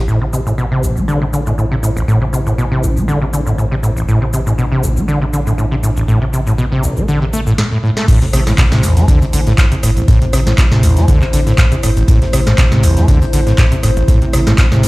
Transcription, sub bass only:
0.08 7.58 A1 medium
8.33 8.54 A1 loud
8.72 8.81 A2 loud
8.83 9.04 E2 medium
9.33 9.54 A1 loud
9.83 10.04 G1 loud
10.33 10.54 A1 loud
10.72 10.81 A2 loud
10.83 11.04 E2 medium
11.33 11.54 A1 loud
11.83 12.04 G1 loud
12.33 12.54 A1 loud
12.72 12.81 A2 loud
12.83 13.04 E2 medium
13.33 13.54 A1 loud
13.83 14.04 G1 loud
14.33 14.54 A1 loud
14.72 14.81 A2 loud
14.83 14.88 E2 medium

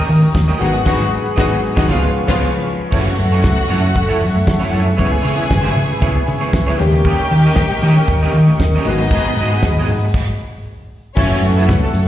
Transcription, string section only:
0.00 0.31 A#4 medium
0.00 0.31 A#5 loud
0.60 0.84 F#4 medium
0.60 0.84 F#5 medium
0.85 1.04 F#4 loud
0.85 1.03 F#5 medium
1.37 1.55 F#4 medium
1.37 1.55 F#5 medium
1.77 1.87 F#4 medium
1.77 1.87 F#5 medium
1.88 2.06 F4 medium
1.88 2.06 F5 medium
2.28 2.46 F4 medium
2.28 2.46 F5 medium
2.92 4.69 F#4 medium
2.92 4.69 F#5 loud
4.98 6.50 G#4 medium
4.98 6.50 G#5 loud
6.77 8.55 G4 medium
6.77 8.55 G5 loud
8.85 9.86 D#4 medium
8.85 9.86 D#5 loud
11.15 11.37 C#4 loud
11.15 11.37 C#5 loud
11.56 11.66 B3 medium
11.56 11.66 B4 medium
11.81 11.92 A3 medium
11.81 11.91 A4 medium

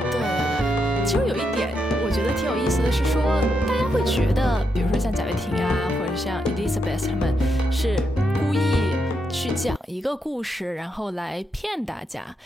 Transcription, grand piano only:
0.01 0.17 B2 medium
0.01 0.17 B3 medium
0.01 0.17 B4 medium
0.21 0.52 D3 medium
0.21 0.52 D4 medium
0.21 0.52 D5 medium
0.58 0.89 C#4 medium
0.58 0.89 C#5 medium
0.58 0.89 C#6 medium
0.96 1.27 G3 medium
0.96 1.27 G4 medium
0.96 1.27 G5 medium
1.34 1.65 D4 medium
1.34 1.66 D5 medium
1.34 1.66 D6 medium
1.72 1.88 A3 medium
1.72 1.88 A4 medium
1.72 1.88 A5 medium
1.91 2.07 D4 medium
1.91 2.07 D5 medium
1.91 2.07 D6 medium
2.11 2.42 A3 medium
2.11 2.42 A4 medium
2.11 2.42 A5 medium
2.48 2.64 D4 medium
2.48 2.64 D5 medium
2.48 2.64 D6 medium
2.67 2.98 F3 medium
2.67 2.98 F4 medium
2.67 2.98 F5 medium
3.04 3.20 D#3 medium
3.04 3.20 D#4 medium
3.04 3.20 D#5 medium
3.24 3.55 G3 medium
3.24 3.55 G4 medium
3.24 3.55 G5 medium
3.61 3.92 D4 medium
3.61 3.93 D5 medium
3.61 3.93 D6 medium
3.99 4.30 A#3 medium
3.99 4.31 A#4 medium
3.99 4.31 A#5 medium
4.37 4.53 D4 medium
4.37 4.53 D5 medium
4.37 4.53 D6 medium
4.75 5.06 F3 medium
4.75 5.06 F4 medium
4.75 5.06 G4 medium
5.13 5.44 D3 medium
5.13 5.44 D4 medium
5.13 5.45 D5 medium
5.51 5.82 F3 medium
5.51 5.82 F4 medium
5.51 5.82 G4 medium
5.88 6.04 D3 medium
5.88 6.04 D4 medium
5.88 6.05 D5 medium
6.07 6.39 D3 medium
6.07 6.39 D4 medium
6.07 6.39 D5 medium
6.45 6.61 F3 medium
6.45 6.61 F4 medium
6.45 6.61 G#4 medium
6.64 6.96 D#3 medium
6.64 6.96 D#4 medium
6.64 6.96 F4 medium
7.02 7.33 D#3 medium
7.02 7.34 D#4 medium
7.02 7.34 F4 medium
7.40 7.71 C3 medium
7.40 7.72 C4 medium
7.40 7.72 C5 medium
7.78 8.09 D#3 medium
7.78 8.10 D#4 medium
7.78 8.10 G4 medium
8.16 8.47 C3 medium
8.16 8.47 C4 medium
8.16 8.48 C5 medium
8.54 8.85 D#3 medium
8.54 8.85 D#4 medium
8.54 8.86 G4 medium
8.91 9.07 C3 medium
8.91 9.08 C4 medium
8.91 9.08 C5 medium
9.11 9.42 C3 medium
9.11 9.42 C4 medium
9.11 9.42 C5 medium
9.49 9.65 D#3 medium
9.49 9.65 D#4 medium
9.49 9.65 F4 medium
9.68 9.76 D#3 medium
9.68 9.76 D#4 medium
9.68 9.76 F4 medium

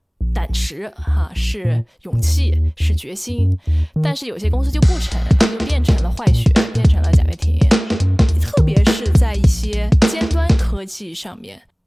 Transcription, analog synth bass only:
0.21 0.43 A#1 loud
0.50 0.65 A#1 medium
0.98 1.02 D2 soft
1.07 1.22 D2 medium
1.36 1.51 A#1 medium
1.65 1.80 A#2 medium
2.13 2.21 A#2 medium
2.23 2.68 D#2 loud
2.80 2.96 D#2 medium
3.29 3.33 F#2 soft
3.38 3.53 F#2 medium
3.67 3.82 D#2 loud
3.96 4.11 D#3 loud
4.44 4.52 D#2 medium
4.54 4.69 C2 medium
4.73 4.80 B1 medium
4.83 5.05 A#1 loud
5.12 5.27 A#1 medium
5.60 5.64 D2 medium
5.70 5.85 D2 medium
5.98 6.13 A#1 loud
6.27 6.42 A#2 medium
6.75 6.83 A#2 loud
6.85 7.30 D#2 loud
7.42 7.57 D#2 medium
7.90 7.94 F#2 soft
8.00 8.15 F#2 medium
8.29 8.44 D#2 loud
8.58 8.73 D#3 medium
9.06 9.13 D#2 medium
9.15 9.30 C2 medium
9.35 9.42 B1 medium
9.44 9.67 A#1 loud
9.73 9.88 A#1 medium
10.21 10.25 D2 medium
10.31 10.46 D2 loud
10.59 10.74 A#1 medium

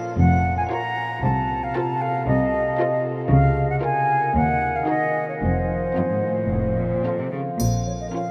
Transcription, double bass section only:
0.18 0.60 F1 medium
1.24 1.65 C2 medium
2.28 2.68 C2 medium
3.31 3.72 C#2 medium
4.35 4.77 D#2 medium
5.42 5.85 F1 medium
6.51 6.94 F1 medium
7.60 8.02 A#1 medium

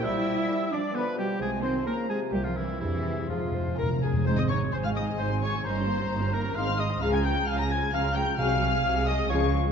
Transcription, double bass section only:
0.04 0.40 B1 medium
1.39 1.76 C2 medium
2.32 2.71 C2 medium
2.81 3.19 F2 medium
4.26 4.68 G#1 medium
4.73 5.13 G#1 medium
5.19 5.60 G#1 medium
5.65 6.05 G1 medium
6.10 6.51 G1 medium
6.56 6.96 G#1 medium
7.01 7.42 C#2 medium
7.48 7.88 C#2 medium
7.94 8.33 C#2 medium
8.39 8.79 C2 medium
8.84 9.24 C2 medium
9.30 9.70 C#2 medium

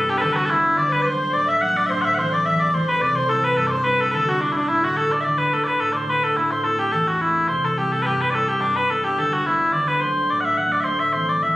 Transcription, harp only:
0.00 0.27 G2 medium
0.00 0.48 G3 soft
0.00 1.05 A3 soft
0.00 0.49 B3 soft
0.00 0.50 D4 soft
0.00 2.00 E4 soft
0.22 0.76 D2 medium
0.49 0.83 G3 soft
0.49 2.25 B3 soft
0.49 1.07 D4 medium
0.77 1.94 D2 medium
1.04 1.60 F#3 soft
1.04 1.62 A3 soft
1.04 1.62 D4 soft
1.33 1.88 A2 medium
1.61 1.94 F#3 soft
1.61 2.18 A3 soft
1.61 4.40 D4 medium
1.90 2.50 A2 medium
2.18 2.72 E3 soft
2.18 2.74 A3 soft
2.18 2.74 C4 soft
2.46 3.06 E2 medium
2.73 3.06 E3 soft
2.73 5.52 A3 soft
2.73 3.29 C4 medium
3.01 3.62 C3 medium
3.28 3.83 G3 soft
3.28 3.84 C4 soft
3.28 3.84 E4 medium
3.56 4.18 G2 medium
3.84 4.18 G3 soft
3.84 6.64 C4 soft
3.84 4.40 E4 medium
4.12 4.73 D3 medium
4.40 4.96 D4 soft
4.40 4.96 E4 soft
4.40 4.96 F#4 soft
4.68 5.29 A2 medium
4.96 5.52 D4 soft
4.96 6.64 E4 soft
4.96 5.53 F#4 soft
5.24 5.86 D3 medium
5.52 6.08 A3 soft
5.81 6.35 A2 soft
6.08 6.63 A3 soft
6.08 8.89 D4 soft
6.08 7.83 F#4 soft
6.36 6.98 A2 medium
6.63 7.20 A3 soft
6.63 7.20 C4 soft
6.63 7.21 E4 soft
6.92 7.54 E2 medium
7.20 10.02 A3 soft
7.20 7.77 C4 soft
7.20 7.77 E4 medium
7.49 8.10 C3 medium
7.77 8.31 G3 soft
7.77 8.32 C4 soft
7.77 8.33 E4 soft
8.05 8.59 G2 medium
8.32 8.67 G3 soft
8.32 8.96 C4 soft
8.32 10.95 E4 soft
8.61 9.23 G2 medium
8.89 9.45 G3 soft
8.89 9.46 B3 soft
8.89 9.46 D4 soft
9.17 9.72 D2 medium
9.46 9.79 G3 soft
9.46 11.21 B3 soft
9.46 10.03 D4 soft
9.73 10.91 D2 medium
10.01 10.56 F#3 soft
10.01 10.58 A3 soft
10.01 10.58 D4 soft
10.31 10.85 A2 medium
10.57 10.91 F#3 soft
10.57 11.14 A3 soft
10.57 11.56 D4 soft
10.86 11.47 A2 medium
11.14 11.56 E3 soft
11.14 11.56 A3 soft
11.14 11.56 C4 soft
11.42 11.56 E2 medium

